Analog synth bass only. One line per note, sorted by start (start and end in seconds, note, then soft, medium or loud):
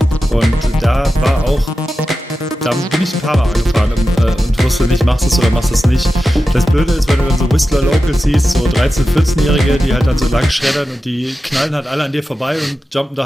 0.11 0.17 D#1 medium
0.22 0.28 D#1 loud
0.32 0.38 F1 medium
0.53 0.59 D#1 medium
0.63 0.69 D#1 loud
0.74 0.80 D#1 medium
0.94 1.00 D#1 medium
1.05 1.11 D#1 loud
1.15 1.21 D#1 medium
1.36 1.42 D#1 medium
1.47 1.52 D#1 loud
1.57 1.63 D#1 medium
3.44 3.50 F1 medium
3.55 3.61 F1 medium
3.65 3.71 F#1 medium
3.86 3.92 F1 medium
3.97 4.03 F1 loud
4.07 4.13 F1 medium
4.28 4.34 F1 medium
4.38 4.44 F1 loud
4.49 4.55 F1 medium
4.69 4.75 F1 medium
4.80 4.86 F1 loud
4.90 4.96 F1 medium
5.11 5.17 A1 medium
5.22 5.28 A1 loud
5.32 5.38 A1 medium
5.53 5.59 F1 medium
5.63 5.69 F1 loud
5.74 5.80 F1 medium
5.94 6.00 F1 medium
6.05 6.11 F1 loud
6.15 6.21 F1 medium
6.36 6.42 F1 medium
6.47 6.53 F1 loud
6.57 6.63 F1 medium
6.78 6.84 F1 medium
6.88 6.94 F1 loud
6.99 7.05 F#1 medium
7.19 7.25 F1 medium
7.30 7.36 F1 loud
7.40 7.46 F1 medium
7.61 7.67 F1 medium
7.72 7.78 F1 loud
7.82 7.88 F1 medium
8.03 8.09 F1 medium
8.13 8.19 F1 loud
8.24 8.30 F1 medium
8.44 8.50 A1 medium
8.55 8.61 A1 medium
8.65 8.71 A1 medium
8.86 8.92 F1 medium
8.97 9.03 F1 loud
9.07 9.13 F1 medium
9.28 9.34 F1 medium
9.38 9.44 F1 loud
9.49 9.55 F1 medium
9.69 9.75 F1 medium
9.80 9.86 F1 loud
9.90 9.96 F1 medium
10.11 10.17 D#1 medium
10.22 10.28 D#1 loud
10.32 10.38 F1 medium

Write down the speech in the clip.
und da war auch da bin ich ein paar Mal angefahren äh, und wusste nicht, machst du es oder machst du es nicht. Das Blöde ist, wenn du dann so Whistler Locals siehst, so 13-, 14-Jährige, die halt dann so lang schreddern und die knallen halt alle an dir vorbei und jumpen da